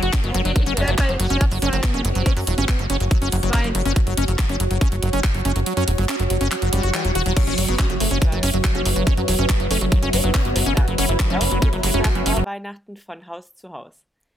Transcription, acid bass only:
0.03 0.13 F#4 medium
0.13 0.20 C#4 medium
0.24 0.31 F#3 medium
0.34 0.41 F#3 loud
0.45 0.52 F#3 medium
0.56 0.63 F#3 medium
0.66 0.73 C#4 loud
0.77 0.81 F#3 medium
0.88 0.95 F#3 medium
0.98 1.05 C#4 loud
1.09 1.13 F#3 medium
1.20 1.27 F#3 medium
1.30 1.37 C#4 loud
1.41 1.45 F#3 medium
1.51 1.58 F#3 medium
1.62 1.69 C#4 loud
1.73 1.77 F#3 medium
1.83 1.90 F#3 medium
1.94 2.01 C#4 loud
2.05 2.09 F#3 medium
2.15 2.22 F#3 medium
2.26 2.33 C#4 loud
2.37 2.41 F#3 medium
2.47 2.54 F#3 medium
2.58 2.65 C#4 loud
2.68 2.73 F#3 medium
2.79 2.86 F#3 medium
2.90 2.97 C#4 loud
3.00 3.05 F#3 medium
3.11 3.18 F#3 medium
3.22 3.29 C#4 loud
3.32 3.37 F#3 medium
3.43 3.50 F#3 medium
3.54 3.61 C#4 loud
3.64 3.68 F#3 medium
3.75 3.82 F#3 medium
3.85 3.92 C#4 loud
3.96 4.00 F#3 medium
4.07 4.14 F#3 medium
4.17 4.24 C#4 loud
4.28 4.32 F#3 medium
4.39 4.46 F#3 medium
4.49 4.56 C#4 loud
4.60 4.64 F#3 medium
4.71 4.78 F#3 medium
4.81 4.88 C#4 loud
4.92 4.96 F#3 medium
5.03 5.10 F#3 medium
5.13 5.20 C#4 loud
5.24 5.28 F#3 medium
5.34 5.41 F#3 medium
5.45 5.52 C#4 loud
5.56 5.60 F#3 medium
5.66 5.73 F#3 medium
5.77 5.84 C#4 loud
5.88 5.92 F#3 medium
5.98 6.05 F#3 medium
6.09 6.16 C#4 loud
6.20 6.24 F#3 medium
6.30 6.37 F#3 medium
6.41 6.48 C#4 loud
6.51 6.56 F#3 medium
6.62 6.69 F#3 medium
6.73 6.83 G3 medium
6.83 6.90 F#4 medium
6.94 7.04 E3 medium
7.05 7.12 F#3 medium
7.15 7.22 F#4 loud
7.26 7.33 F#3 loud
7.37 7.44 F#3 medium
7.47 7.54 C#4 loud
7.58 7.62 F#3 medium
7.68 7.75 F#3 medium
7.79 7.86 C#4 loud
7.90 7.94 F#3 medium
8.00 8.07 F#3 medium
8.11 8.18 C#4 loud
8.22 8.26 F#3 medium
8.32 8.39 F#3 medium
8.43 8.50 C#4 loud
8.54 8.58 F#3 medium
8.64 8.71 F#3 medium
8.75 8.82 C#4 loud
8.86 8.90 F#3 medium
8.96 9.03 F#3 medium
9.07 9.14 C#4 loud
9.17 9.22 F#3 medium
9.28 9.35 F#3 medium
9.39 9.46 C#4 loud
9.49 9.54 F#3 medium
9.60 9.67 F#3 medium
9.71 9.78 C#4 loud
9.81 9.85 F#3 medium
9.92 9.99 F#3 medium
10.03 10.10 C#4 loud
10.13 10.17 F#3 medium
10.24 10.31 F#3 medium
10.34 10.41 C#4 loud
10.45 10.49 F#3 medium
10.56 10.63 F#3 medium
10.66 10.73 C#4 loud
10.77 10.81 F#3 medium
10.88 10.95 F#3 medium
10.98 11.05 C#4 loud
11.09 11.13 F#3 medium
11.20 11.27 F#3 medium
11.30 11.37 C#4 loud
11.41 11.45 F#3 medium
11.51 11.58 F#3 medium
11.62 11.69 C#4 loud
11.73 11.77 F#3 medium
11.83 11.90 F#3 medium
11.94 12.01 C#4 loud
12.05 12.09 F#3 medium
12.15 12.22 F#3 medium
12.26 12.33 C#4 loud
12.37 12.41 F#3 medium

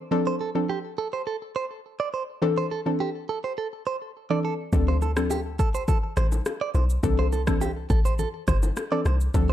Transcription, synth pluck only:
0.11 0.31 F3 loud
0.11 0.31 C4 medium
0.11 0.31 D4 medium
0.11 0.31 A4 loud
0.55 0.74 F3 medium
0.55 0.74 C4 medium
0.55 0.74 D4 medium
0.55 0.74 A4 medium
2.42 2.62 E3 loud
2.42 2.62 C4 medium
2.42 2.62 D4 medium
2.42 2.62 A4 loud
2.86 3.05 E3 medium
2.86 3.05 C4 medium
2.86 3.05 D4 medium
2.86 3.05 A4 medium
4.30 4.49 E3 medium
4.30 4.49 C4 medium
4.30 4.49 D4 medium
4.30 4.49 A4 medium
4.73 4.92 F3 loud
4.73 4.92 C4 medium
4.73 4.93 D4 medium
4.73 4.93 A4 loud
5.16 5.35 F3 medium
5.16 5.35 C4 medium
5.16 5.36 D4 medium
5.16 5.36 A4 medium
7.03 7.23 E3 medium
7.03 7.23 C4 medium
7.03 7.23 D4 medium
7.03 7.23 A4 loud
7.47 7.66 E3 medium
7.47 7.66 C4 medium
7.47 7.66 D4 medium
7.47 7.66 A4 medium
8.91 9.10 E3 medium
8.91 9.11 C4 medium
8.91 9.11 D4 medium
8.91 9.11 A4 medium
9.34 9.52 F3 loud
9.34 9.52 C4 medium
9.34 9.52 D4 medium
9.34 9.52 A4 loud

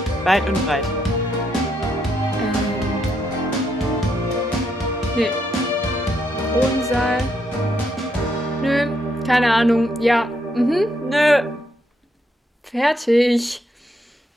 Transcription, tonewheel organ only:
0.06 1.05 A#4 medium
0.06 1.04 D5 medium
0.06 1.05 G5 medium
0.06 1.04 D6 medium
1.07 1.55 A#4 medium
1.07 1.54 F5 medium
1.07 1.55 G#5 medium
1.07 2.04 C#6 medium
1.55 2.04 G4 medium
1.55 2.03 D#5 medium
1.55 2.04 F5 medium
2.04 3.02 G#3 medium
2.04 4.00 D#5 medium
2.04 3.03 G5 medium
2.04 4.01 C6 medium
3.03 4.01 A4 medium
3.03 4.01 F5 medium
4.02 8.11 A#4 medium
4.02 6.05 D5 medium
4.02 6.05 F5 medium
4.02 8.11 D6 medium
6.06 8.13 D#5 medium
6.06 8.12 G5 medium
8.16 11.55 D#3 medium
8.16 11.56 A#3 medium
8.16 11.55 G4 medium
8.16 11.55 D5 medium

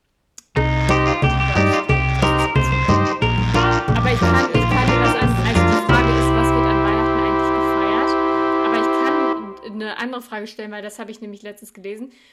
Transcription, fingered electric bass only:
0.57 1.10 C2 loud
1.23 1.49 C2 medium
1.56 1.69 G2 medium
1.89 2.42 C2 loud
2.55 2.82 C2 medium
2.89 3.02 G2 medium
3.22 3.75 A#1 loud
3.88 4.15 A#1 medium
4.22 4.35 F2 medium
4.55 5.08 A#1 loud
5.22 5.48 A#1 medium
5.55 5.68 F2 medium
5.89 9.70 C2 medium

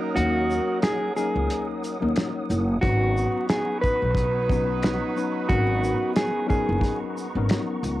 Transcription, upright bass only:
0.16 0.58 D#2 loud
1.36 1.47 C#2 medium
2.02 2.13 D#2 loud
2.50 2.76 F#1 loud
2.83 3.24 G#1 loud
4.02 4.98 B1 medium
5.50 5.91 G#1 loud
6.69 6.80 F#1 medium
7.35 7.47 G#1 medium
7.83 8.00 C#2 loud

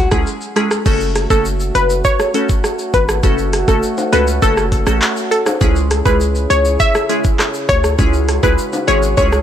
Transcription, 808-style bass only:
0.12 0.25 C#2 medium
0.86 1.27 F#1 loud
1.30 1.71 F#1 loud
1.75 2.02 F#1 medium
2.94 3.21 G#1 medium
3.23 3.64 F#1 loud
3.68 3.82 F#1 medium
4.13 4.40 C#2 medium
4.42 4.83 F#1 loud
4.87 5.00 A1 medium
5.61 6.02 C#2 loud
6.06 6.47 C#2 loud
6.50 6.77 C#2 medium
7.69 7.96 D2 medium
7.99 8.40 C#2 loud
8.43 8.57 C#2 loud
8.88 9.15 G#1 medium
9.18 9.42 C#2 loud

